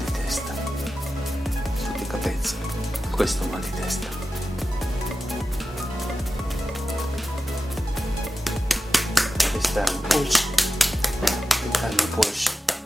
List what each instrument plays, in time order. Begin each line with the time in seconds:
Already playing: string section C#3 G#3 B3
0.08 detuned saw bass C#2, string section E3 E4, supersaw synth C#4 G#4 B4 D#5 E5, synth pluck E5 C#6, kick, closed hi-hat, crash
0.27 supersaw synth C#4 G#4 B4 D#5 E5, synth pluck E5, closed hi-hat
0.37 synth pluck C#6, cross-stick
0.47 closed hi-hat
0.57 supersaw synth C#4 G#4 B4 D#5 E5, synth pluck E5
0.67 synth pluck C#6, closed hi-hat
0.86 supersaw synth C#4 G#4 B4 E5, synth pluck E5, snare, closed hi-hat
0.97 synth pluck B5
1.06 cross-stick, closed hi-hat
1.16 supersaw synth C#4 G#4 B4 D#5 E5, synth pluck E5
1.26 closed hi-hat
1.46 detuned saw bass A1, string section E3 A3, supersaw synth A3 A4 B4 C#5 A5, synth pluck A5, kick, closed hi-hat
1.56 synth pluck G#5
1.65 supersaw synth A3 A4 B4 C#5 G#5, synth pluck G#5, kick, closed hi-hat
1.85 supersaw synth A3 A4 B4 C#5 G#5, synth pluck G#5, closed hi-hat
1.95 cross-stick
2.05 closed hi-hat
2.15 supersaw synth A3 A4 B4 C#5 G#5, synth pluck G#5
2.25 synth pluck G#5, kick, closed hi-hat
2.44 supersaw synth A3 A4 B4 C#5 A5, synth pluck A5 C#6, snare, closed hi-hat
2.64 synth pluck C#6, closed hi-hat
2.74 supersaw synth A3 A4 B4 C#5 G#5, synth pluck G#5
2.84 closed hi-hat
2.94 cross-stick
3.04 detuned saw bass F#1, supersaw synth F#3 F#4 A4 E5 A5, string section F#3, synth pluck A5, kick, closed hi-hat
3.23 supersaw synth F#3 F#4 A4 E5 G#5, synth pluck G#5 E6, kick, closed hi-hat
3.43 supersaw synth F#3 F#4 A4 E5 G#5, synth pluck G#5, closed hi-hat
3.53 synth pluck E6, cross-stick
3.63 closed hi-hat
3.73 supersaw synth F#3 F#4 A4 E5 G#5, synth pluck G#5
3.83 synth pluck E6, closed hi-hat
4.02 supersaw synth F#3 F#4 A4 E5, synth pluck A5, snare, closed hi-hat
4.12 synth pluck D#6
4.22 cross-stick, closed hi-hat
4.32 supersaw synth F#3 F#4 A4 E5 G#5, synth pluck G#5
4.42 closed hi-hat
4.62 detuned saw bass B1, string section C#3 G#3 B3 D#4, supersaw synth B3 F#4 A4 C#5 D#5 A5, synth pluck A5, kick, closed hi-hat
4.71 synth pluck B5
4.81 supersaw synth B3 F#4 A4 C#5 D#5 G#5, synth pluck G#5, kick, closed hi-hat
5.01 supersaw synth B3 F#4 A4 C#5 D#5 G#5, synth pluck G#5 B5, closed hi-hat
5.11 cross-stick
5.21 closed hi-hat
5.31 supersaw synth B3 F#4 A4 C#5 D#5 G#5, synth pluck G#5
5.40 synth pluck B5, kick, closed hi-hat
5.60 supersaw synth B3 F#4 A4 C#5 D#5 A5, synth pluck A5 E6, snare, closed hi-hat
5.80 synth pluck D#6, closed hi-hat
5.90 supersaw synth B3 F#4 A4 C#5 D#5 B5, synth pluck B5
6.00 closed hi-hat
6.10 supersaw synth B3 F#4 A4 C#5 D#5 F#5, synth pluck F#5, cross-stick
6.19 kick, closed hi-hat
6.39 detuned saw bass C#2, string section E3 E4, supersaw synth C#4 G#4 B4 D#5 E5, synth pluck E5 C#6, kick, closed hi-hat
6.59 supersaw synth C#4 G#4 B4 D#5 E5, synth pluck E5, closed hi-hat
6.69 synth pluck C#6, cross-stick
6.79 closed hi-hat
6.89 supersaw synth C#4 G#4 B4 D#5 E5, synth pluck E5
6.98 synth pluck C#6, closed hi-hat
7.18 supersaw synth G#4, synth pluck E5, snare, closed hi-hat
7.28 synth pluck B5
7.38 cross-stick, closed hi-hat
7.48 supersaw synth C#4 G#4 B4 D#5 E5, synth pluck E5
7.58 closed hi-hat
7.77 detuned saw bass A1, supersaw synth A3 A4 B4 C#5 A5, string section A3, synth pluck A5, kick, closed hi-hat
7.87 synth pluck G#5
7.97 supersaw synth A3 A4 B4 C#5 G#5, synth pluck G#5, kick, closed hi-hat
8.17 supersaw synth A3 A4 B4 C#5 G#5, synth pluck G#5, closed hi-hat
8.27 cross-stick
8.37 closed hi-hat
8.46 supersaw synth A3 A4 B4 C#5 G#5, synth pluck G#5
8.56 synth pluck G#5, kick, closed hi-hat
8.76 supersaw synth A3 A4 B4 A5, synth pluck A5 C#6, snare, closed hi-hat
8.96 synth pluck C#6, closed hi-hat
9.06 supersaw synth A3 A4 B4 C#5 G#5, synth pluck G#5
9.15 closed hi-hat
9.25 cross-stick
9.35 detuned saw bass F#1, string section F#3 A3, supersaw synth F#3 F#4 A4 E5 A5, synth pluck A5, kick, closed hi-hat
9.55 supersaw synth F#3 F#4 A4 E5 G#5, synth pluck G#5 C#6, kick, closed hi-hat
9.75 supersaw synth F#3 F#4 A4 E5 G#5, synth pluck G#5, closed hi-hat
9.85 synth pluck C#6, cross-stick
9.94 closed hi-hat
10.04 supersaw synth F#3 F#4 A4 E5 G#5, synth pluck G#5
10.14 synth pluck C#6, closed hi-hat
10.34 supersaw synth F#3 F#4 A4 E5 A5, synth pluck A5, snare, closed hi-hat
10.44 synth pluck B5
10.54 cross-stick, closed hi-hat
10.64 supersaw synth F#3 F#4 A4 E5 G#5, synth pluck G#5
10.73 closed hi-hat
10.93 detuned saw bass B1, supersaw synth B3 F#4 A4 C#5 D#5 A5, string section B3 D#4, synth pluck A5, kick, closed hi-hat
11.03 synth pluck G#5
11.13 supersaw synth B3 F#4 A4 C#5 D#5 G#5, synth pluck G#5, closed hi-hat
11.33 supersaw synth B3 F#4 A4 C#5 D#5 G#5, synth pluck G#5, closed hi-hat
11.43 cross-stick
11.52 closed hi-hat
11.62 supersaw synth B3 F#4 A4 C#5 D#5 G#5, synth pluck G#5
11.72 synth pluck G#5, closed hi-hat
11.92 detuned saw bass E2, supersaw synth E3 E4, string section F#3 G#3 D#4 E4, synth pluck G#5 C#6, snare, closed hi-hat
12.12 synth pluck D#6, closed hi-hat